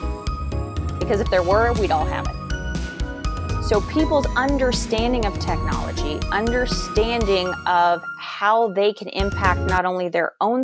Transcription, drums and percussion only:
0.27 kick, high tom
0.52 mid tom
0.77 mid tom
0.89 mid tom
1.01 floor tom
1.14 floor tom
1.26 kick, crash
1.39 mid tom
1.51 mid tom
1.75 snare
2.25 kick
2.50 kick
2.75 snare
3.00 kick
3.24 kick, closed hi-hat
3.37 mid tom
3.49 closed hi-hat, mid tom
3.74 snare, closed hi-hat
3.99 closed hi-hat
4.24 kick, closed hi-hat
4.49 kick, closed hi-hat
4.73 snare, closed hi-hat
4.98 kick, closed hi-hat
5.23 kick, closed hi-hat
5.35 mid tom
5.48 closed hi-hat, mid tom
5.72 snare, closed hi-hat
5.97 closed hi-hat
6.22 kick, closed hi-hat
6.47 kick, closed hi-hat
6.72 snare, closed hi-hat
6.96 kick, closed hi-hat
7.21 kick, crash
9.19 kick, closed hi-hat
9.32 mid tom
9.44 closed hi-hat, mid tom, cowbell
9.69 snare, closed hi-hat

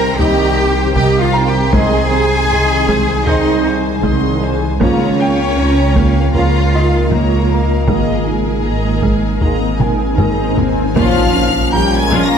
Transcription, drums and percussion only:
0.19 taiko low
0.96 taiko
1.73 taiko
2.88 taiko
3.27 taiko low
4.04 taiko
4.81 taiko
5.96 taiko
6.35 taiko low
7.11 taiko
7.88 taiko
9.03 taiko
9.41 taiko low
9.80 taiko mid
10.18 taiko low-mid
10.58 taiko low
10.96 taiko
12.12 taiko

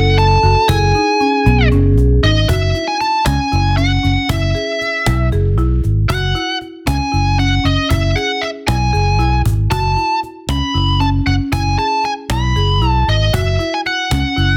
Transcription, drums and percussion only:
0.17 cajon slap
0.44 cajon slap
0.69 cajon bass
0.95 cajon slap
1.20 cajon slap
1.46 cajon slap
1.72 cajon slap
1.98 cajon slap
2.23 cajon slap
2.49 cajon bass
2.75 cajon slap
3.01 cajon slap
3.26 cajon slap
3.52 cajon slap
3.78 cajon slap
4.04 cajon slap
4.29 cajon bass
4.55 cajon slap
4.81 cajon slap
5.06 cajon slap
5.32 cajon slap
5.58 cajon slap
5.84 cajon slap
6.10 cajon bass
6.35 cajon slap
6.61 cajon slap
6.87 cajon slap
7.13 cajon slap
7.39 cajon slap
7.65 cajon slap
7.90 cajon bass
8.17 cajon slap
8.42 cajon slap
8.68 cajon slap
8.94 cajon slap
9.20 cajon slap
9.46 cajon bass
9.71 cajon bass
9.97 cajon slap
10.23 cajon slap
10.49 cajon slap
10.75 cajon slap
11.00 cajon slap
11.26 cajon slap
11.52 cajon bass
11.78 cajon slap
12.04 cajon slap
12.30 cajon slap
12.56 cajon slap
12.81 cajon slap
13.08 cajon slap
13.34 cajon bass
13.60 cajon slap
13.86 cajon slap
14.11 cajon slap
14.37 cajon slap

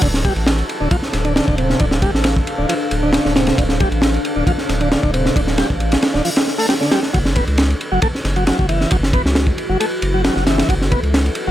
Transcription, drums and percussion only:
0.02 kick, ride
0.14 snare
0.25 kick, ride
0.36 ride
0.47 snare, ride
0.59 ride
0.69 ride
0.91 kick, ride
1.03 snare
1.13 snare, ride
1.25 ride
1.36 snare, ride
1.48 kick
1.58 ride
1.70 snare
1.79 kick, ride
1.91 snare
2.02 kick, ride
2.15 snare
2.24 snare, ride
2.36 kick
2.47 ride
2.69 ride
2.91 ride
3.13 snare, ride
3.25 snare
3.36 snare, ride
3.47 snare, ride
3.58 kick, ride
3.69 snare
3.80 kick, ride
3.92 ride
4.02 snare, ride
4.14 ride
4.25 ride
4.47 kick, ride
4.58 snare
4.69 snare, ride
4.81 ride
4.92 snare, ride
5.03 kick
5.14 ride
5.26 snare
5.36 kick, ride
5.47 snare
5.58 snare, ride
5.70 kick
5.80 ride
5.92 snare, ride
6.02 snare, ride
6.14 snare
6.25 open hi-hat
6.36 snare, ride
6.47 snare
6.59 open hi-hat
6.69 snare, ride
6.81 snare
6.92 snare, ride
7.03 snare
7.14 kick, ride
7.25 snare
7.36 kick, ride
7.47 ride
7.58 snare, ride
7.70 ride
7.81 ride
8.02 kick, ride
8.15 snare
8.25 snare, ride
8.36 ride
8.47 snare, ride
8.59 kick
8.69 ride
8.81 snare
8.91 kick, ride
9.03 snare
9.13 kick, ride
9.26 snare
9.35 snare, ride
9.47 kick
9.58 ride
9.80 ride
10.02 ride
10.25 snare, ride
10.36 snare
10.47 snare, ride
10.58 snare, ride
10.69 kick, ride
10.82 snare
10.92 kick, ride
11.03 ride
11.14 snare, ride
11.26 ride
11.35 ride

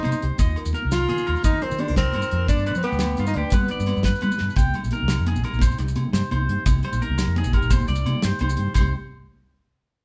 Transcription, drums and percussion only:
0.03 closed hi-hat, muted conga, low conga, low agogo
0.11 high conga, low conga, maracas
0.22 closed hi-hat
0.30 low conga
0.38 kick, closed hi-hat, muted conga, low agogo, maracas
0.47 high conga
0.56 closed hi-hat, low agogo
0.65 low conga, maracas
0.73 closed hi-hat, muted conga, low conga, maracas
0.82 high conga, low conga
0.92 snare, closed hi-hat, low agogo, maracas
1.00 low conga
1.08 closed hi-hat, muted conga, low conga
1.17 high conga, maracas
1.27 closed hi-hat, low agogo
1.35 low conga, maracas
1.43 kick, closed hi-hat, muted conga, low agogo, maracas
1.52 high conga
1.61 closed hi-hat, low conga
1.71 maracas
1.78 closed hi-hat, muted conga, low agogo
1.86 high conga, low conga
1.96 kick, snare, closed hi-hat, maracas
2.12 closed hi-hat, muted conga, low agogo
2.21 high conga, low conga, maracas
2.31 closed hi-hat
2.48 kick, closed hi-hat, muted conga, low agogo, maracas
2.56 high conga, low conga, maracas
2.66 closed hi-hat, low conga, low agogo, maracas
2.75 low conga, maracas
2.83 closed hi-hat, muted conga
2.92 high conga, low conga, maracas
2.99 snare, closed hi-hat, low agogo, maracas
3.17 closed hi-hat, muted conga, low conga, maracas
3.27 high conga, low conga, maracas
3.34 closed hi-hat, low conga, low agogo
3.45 low conga
3.50 kick, closed hi-hat, muted conga, low conga, low agogo, maracas
3.62 high conga, low conga
3.68 closed hi-hat, low conga, maracas
3.80 maracas
3.86 snare, closed hi-hat, muted conga, low agogo
3.97 high conga, low conga, maracas
4.03 kick, snare, closed hi-hat, maracas
4.15 maracas
4.21 closed hi-hat, muted conga, low conga, low agogo, maracas
4.31 high conga, low conga, maracas
4.38 snare, maracas
4.48 low conga, maracas
4.56 kick, closed hi-hat, muted conga, low agogo, maracas
4.67 high conga
4.74 closed hi-hat, low conga, low agogo
4.84 maracas
4.91 closed hi-hat, muted conga, maracas
5.00 high conga, low conga
5.08 snare, closed hi-hat, low conga, low agogo, maracas
5.27 closed hi-hat, muted conga, low conga
5.35 high conga, low conga, maracas
5.44 snare, closed hi-hat, low agogo
5.51 low conga, maracas
5.59 kick, closed hi-hat, muted conga, low agogo, maracas
5.68 high conga, maracas
5.78 closed hi-hat, low conga, maracas
5.88 maracas
5.95 closed hi-hat, muted conga, low agogo
6.05 high conga, low conga
6.13 snare, closed hi-hat, maracas
6.31 closed hi-hat, muted conga, low conga, low agogo
6.41 high conga, low conga
6.49 closed hi-hat
6.58 low conga
6.66 kick, closed hi-hat, muted conga, low agogo, maracas
6.76 high conga
6.83 closed hi-hat, low conga, low agogo
6.93 maracas
7.01 closed hi-hat, muted conga, maracas
7.10 high conga, low conga
7.18 snare, closed hi-hat, low conga, low agogo, maracas
7.36 closed hi-hat, muted conga, low conga
7.44 high conga, low conga, maracas
7.53 kick, closed hi-hat, low agogo
7.62 low conga, maracas
7.70 kick, closed hi-hat, muted conga, low agogo, maracas
7.80 high conga, maracas
7.87 closed hi-hat, low conga, maracas
7.95 maracas
8.06 closed hi-hat, muted conga, low agogo
8.15 high conga, low conga
8.22 snare, closed hi-hat, maracas
8.39 closed hi-hat, muted conga, low conga, low agogo
8.49 high conga, low conga, maracas
8.57 closed hi-hat
8.68 low conga
8.74 kick, crash, muted conga, low agogo, maracas

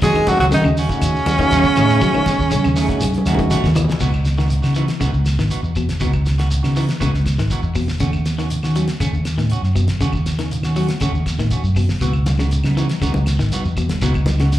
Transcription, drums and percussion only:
0.02 kick, closed hi-hat, low conga, shekere
0.15 closed hi-hat, claves, shekere
0.27 kick, snare, closed hi-hat, high conga, shekere
0.39 closed hi-hat, low conga, shekere
0.51 closed hi-hat, high conga, shekere
0.65 claves, shekere
0.77 open hi-hat, shekere
0.89 kick, snare, closed hi-hat, shekere
1.01 closed hi-hat, claves, shekere
1.16 shekere
1.26 closed hi-hat, high conga, claves, shekere
1.38 kick, closed hi-hat, shekere
1.51 closed hi-hat, high conga, shekere
1.64 kick, snare, shekere
1.76 closed hi-hat, low conga, claves, shekere
1.89 snare, shekere
2.01 kick, closed hi-hat, low conga, shekere
2.14 high conga, claves, shekere
2.26 kick, snare, closed hi-hat, high conga, shekere
2.39 kick, shekere
2.51 snare, closed hi-hat, high conga, shekere
2.64 claves, shekere
2.76 open hi-hat, shekere
2.89 kick, snare, closed hi-hat, shekere
3.00 closed hi-hat, high conga, claves, shekere
3.13 closed hi-hat, shekere
3.18 high conga
3.26 snare, closed hi-hat, claves, shekere
3.34 high conga, shekere
3.39 kick, closed hi-hat
3.51 snare, closed hi-hat, low conga, shekere
3.64 kick, snare, low conga, shekere
3.75 closed hi-hat, low conga, claves, shekere
3.84 low conga
3.89 snare, low conga, shekere
4.00 kick, crash, shekere
4.13 claves, shekere
4.25 snare, closed hi-hat, shekere
4.38 snare, shekere
4.49 closed hi-hat, shekere
4.62 snare, claves, shekere
4.75 closed hi-hat, shekere
4.88 snare, closed hi-hat, shekere
5.01 kick, closed hi-hat, claves, shekere
5.13 shekere
5.26 snare, closed hi-hat, claves, shekere
5.38 snare, shekere
5.51 closed hi-hat, shekere
5.64 shekere
5.76 kick, closed hi-hat, claves, shekere
5.89 snare, closed hi-hat, shekere
6.00 kick, snare, closed hi-hat, shekere
6.13 kick, claves, shekere
6.26 snare, closed hi-hat, shekere
6.39 snare, closed hi-hat, shekere
6.51 closed hi-hat, shekere
6.64 snare, claves, shekere
6.76 snare, open hi-hat, shekere
6.89 snare, closed hi-hat, shekere
7.01 kick, closed hi-hat, claves, shekere
7.14 snare, shekere
7.26 kick, snare, closed hi-hat, claves, shekere
7.38 snare, shekere
7.50 kick, snare, closed hi-hat, shekere
7.63 shekere
7.75 kick, open hi-hat, claves, shekere
7.88 snare, shekere
8.00 kick, closed hi-hat, shekere
8.13 claves, shekere
8.26 snare, closed hi-hat, shekere
8.38 snare, shekere
8.50 closed hi-hat, shekere
8.63 snare, claves, shekere
8.75 closed hi-hat, shekere
8.88 snare, closed hi-hat, shekere
9.00 kick, snare, closed hi-hat, claves, shekere
9.14 shekere
9.25 snare, closed hi-hat, claves, shekere
9.38 snare, shekere
9.50 closed hi-hat, shekere
9.63 snare, shekere
9.76 kick, closed hi-hat, claves, shekere
9.88 snare, closed hi-hat, shekere
10.00 kick, closed hi-hat, shekere
10.13 kick, claves, shekere
10.26 snare, closed hi-hat, shekere
10.39 snare, closed hi-hat, shekere
10.51 closed hi-hat, shekere
10.63 snare, claves, shekere
10.76 open hi-hat, shekere
10.88 snare, closed hi-hat, shekere
11.00 kick, closed hi-hat, claves, shekere
11.15 shekere
11.26 kick, snare, closed hi-hat, claves, shekere
11.39 snare, shekere
11.51 kick, closed hi-hat, shekere
11.64 shekere
11.76 kick, open hi-hat, claves, shekere
11.89 snare, shekere
12.01 kick, closed hi-hat, high conga, shekere
12.13 claves, shekere
12.26 snare, closed hi-hat, high conga, shekere
12.39 snare, shekere
12.51 closed hi-hat, high conga, shekere
12.64 snare, high conga, claves, shekere
12.77 snare, closed hi-hat, high conga, shekere
12.89 snare, closed hi-hat, shekere
13.02 kick, closed hi-hat, high conga, claves, shekere
13.14 high conga, shekere
13.26 snare, closed hi-hat, claves, shekere
13.39 snare, shekere
13.52 closed hi-hat, high conga, shekere
13.65 shekere
13.77 kick, closed hi-hat, claves, shekere
13.89 snare, closed hi-hat, high conga, shekere
14.01 kick, snare, closed hi-hat, shekere
14.14 kick, claves, shekere
14.26 snare, closed hi-hat, high conga, shekere
14.40 snare, closed hi-hat, shekere
14.51 snare, closed hi-hat, high conga, shekere

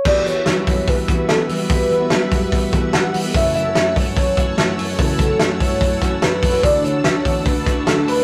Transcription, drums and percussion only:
0.05 kick, crash
0.26 hi-hat pedal, open hi-hat
0.46 snare, hi-hat pedal, open hi-hat
0.67 kick, hi-hat pedal, open hi-hat
0.88 kick, hi-hat pedal, open hi-hat
1.08 kick, hi-hat pedal, open hi-hat
1.28 snare, hi-hat pedal, open hi-hat
1.49 hi-hat pedal, open hi-hat
1.70 kick, hi-hat pedal, open hi-hat
1.90 hi-hat pedal, open hi-hat
2.10 snare, hi-hat pedal, open hi-hat
2.31 kick, hi-hat pedal, open hi-hat
2.52 kick, hi-hat pedal, open hi-hat
2.73 kick, hi-hat pedal, open hi-hat
2.93 snare, hi-hat pedal, open hi-hat
3.14 hi-hat pedal, open hi-hat
3.34 kick, hi-hat pedal, open hi-hat
3.55 hi-hat pedal, open hi-hat
3.75 snare, hi-hat pedal, open hi-hat
3.96 kick, hi-hat pedal, open hi-hat
4.17 kick, hi-hat pedal, open hi-hat
4.37 kick, hi-hat pedal, open hi-hat
4.58 snare, hi-hat pedal, open hi-hat
4.79 hi-hat pedal, open hi-hat
4.99 kick, hi-hat pedal, open hi-hat
5.19 kick, hi-hat pedal, open hi-hat
5.39 snare, hi-hat pedal, open hi-hat
5.60 kick, hi-hat pedal, open hi-hat
5.81 kick, hi-hat pedal, open hi-hat
6.01 kick, snare, hi-hat pedal, open hi-hat
6.22 snare, hi-hat pedal, open hi-hat
6.43 kick, hi-hat pedal, open hi-hat
6.63 kick, hi-hat pedal, open hi-hat
6.84 hi-hat pedal, open hi-hat
7.04 snare, hi-hat pedal, open hi-hat
7.25 kick, hi-hat pedal, open hi-hat
7.46 kick, hi-hat pedal, open hi-hat
7.66 kick, snare, hi-hat pedal, open hi-hat
7.87 snare, hi-hat pedal, open hi-hat
8.08 hi-hat pedal, open hi-hat

